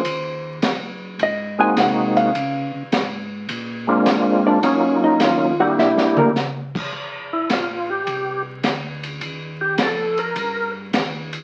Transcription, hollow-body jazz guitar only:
X:1
M:4/4
L:1/8
Q:"Swing" 1/4=105
K:Ebdor
V:1 name="Hollow-body jazz guitar"
c2 z2 e a g f- | f2 z4 z [=D=d] | [Dd] [Ee] [Ff] [Gg] [=E=e] [B,B] z2 | [K:F] z8 |
z8 |]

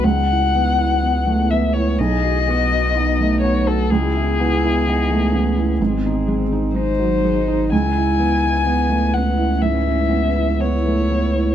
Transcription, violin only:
X:1
M:4/4
L:1/16
Q:1/4=62
K:C#m
V:1 name="Violin"
f6 e c d6 c A | G8- G2 z2 ^B4 | g6 f2 e4 c4 |]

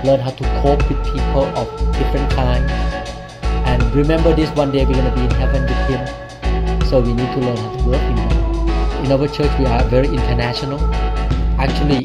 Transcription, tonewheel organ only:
X:1
M:4/4
L:1/16
Q:"Swing 16ths" 1/4=80
K:A
V:1 name="Tonewheel organ"
z2 A6 A4 c4 | z2 A6 A4 c4 | z2 F6 F3 E3 G A- | A12 z4 |]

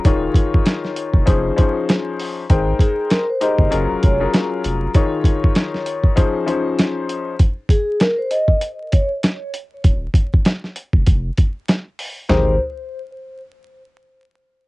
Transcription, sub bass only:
X:1
M:4/4
L:1/16
Q:"Swing 16ths" 1/4=98
K:Ab
V:1 name="Sub bass" clef=bass
E,,,2 z4 z F,,, F,,,2 z6 | A,,,2 z4 z G,,, _G,,, F,,, F,,,2 z2 F,,,2 | z16 | z16 |
E,,,2 z4 z F,,, F,,,2 z6 | A,,,2 z12 z2 |]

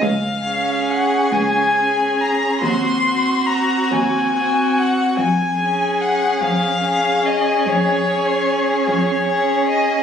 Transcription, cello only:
X:1
M:12/8
L:1/8
Q:3/8=48
K:Db
V:1 name="Cello" clef=bass
D,,3 D,,3 E,,3 E,,3 | F,,3 F,,3 F,,3 F,,3 |]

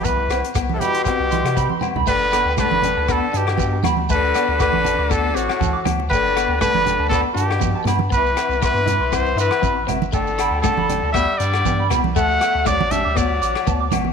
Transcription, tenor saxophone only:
X:1
M:4/4
L:1/16
Q:"Swing 16ths" 1/4=119
K:G
V:1 name="Tenor saxophone" clef=bass
E,3 z2 z/2 C,/2 B,,2 B,,6 z2 | D,4 D,4 D,2 B,,4 z2 | D,4 D,4 D,2 A,,4 z2 | D,4 D,4 D,2 B,,4 z2 |
E,4 E,4 E,2 E,4 z2 | D,4 D,4 G,2 G,4 z2 | A,4 F,2 G,2 F,6 z2 |]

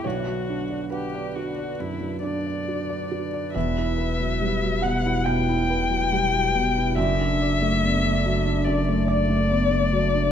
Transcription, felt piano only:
X:1
M:4/4
L:1/16
Q:1/4=70
K:Edor
V:1 name="Felt piano"
c4 B6 d6 | e6 f2 g8 | e8 d2 d6 |]
V:2 name="Felt piano"
B,,, F, D d f d F d F,, F, D d F d F d | E,, E B F, G, F, B,, E B,, E B F, G, F, B,, E | F,, D d A, B, A, F, D F,, A,2 A, B, A, F, D |]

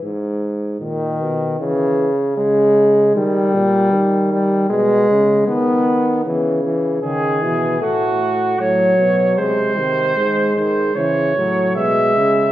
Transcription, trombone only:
X:1
M:4/4
L:1/8
Q:1/4=77
K:C#m
V:1 name="Trombone" clef=bass
z2 D,2 C,2 G,2 | =G,3 G, ^G,2 B,2 | C,2 D, E, A, z F,2 | G, D, G,2 E, F, G,2 |]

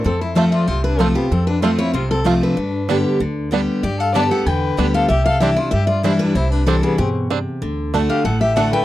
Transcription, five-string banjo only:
X:1
M:4/4
L:1/8
Q:1/4=190
K:C
V:1 name="Five-string banjo"
z2 [A,CF] z3 [A,CF] z | z2 [A,CF] z3 [A,CF] z | z2 [G,B,D] z3 [G,B,D] z | z2 [G,B,D] z3 [G,B,D] z |
z2 [G,CD] z3 [G,CD] z | z2 [G,CD] z3 [G,CD] z | z2 [A,D] z3 [A,D] z |]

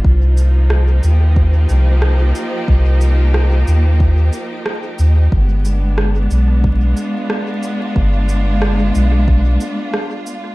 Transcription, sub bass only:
X:1
M:4/4
L:1/8
Q:1/4=91
K:Cm
V:1 name="Sub bass" clef=bass
C,,3 E,,2 C,,2 z | C,,3 E,,2 z2 E,, | G,,,3 =B,,,2 z3 | G,,,3 =B,,,2 z3 |]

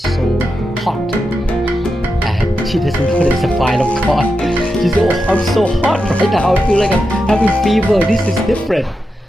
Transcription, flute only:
X:1
M:4/4
L:1/8
Q:1/4=166
K:Fm
V:1 name="Flute"
z8 | z8 | c2 g f a2 g2 | f e2 d4 z |
d2 a g3 b b | g3 =e4 z |]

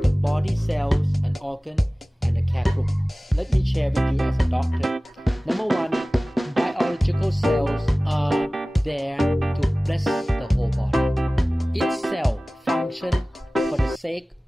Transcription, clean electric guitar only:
X:1
M:4/4
L:1/16
Q:1/4=69
K:Gdor
V:1 name="Clean electric guitar"
z16 | z2 [CEG] [CEG] z2 [CEG] z3 [CEG] [CEG] z2 [CEG] [CEG] | z2 [B,DG] [B,DG] z2 [B,DG] [B,DG] z2 [B,DG] [B,DG] z2 [B,DG] [B,DG] | z2 [CEG] [CEG] z2 [CEG] [CEG] z2 [CEG] z3 [CEG] [CEG] |]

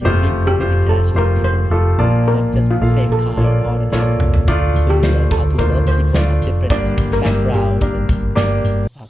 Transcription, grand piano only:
X:1
M:4/4
L:1/16
Q:1/4=108
K:Bblyd
V:1 name="Grand piano"
[A,FGc]3 z [A,FGc]3 z [A,FGc]3 z [A,FGA]2 [B,Fda]2- | [B,Fda]2 z2 [B,FAf]3 z [B,FA_d=d]3 z [B,FA_d=d]3 z | [A,DFd]3 z [A,DFc]3 z [A,DFc]3 z [A,DFd]3 z | [B,DGd]3 z [B,DGe]3 z [B,DGB]3 z [B,DGd]3 z |]
V:2 name="Grand piano" clef=bass
C,6 z8 [B,,F,]2- | [B,,F,]4 z12 | A,,6 z8 z2 | [G,,D,]6 z8 z2 |]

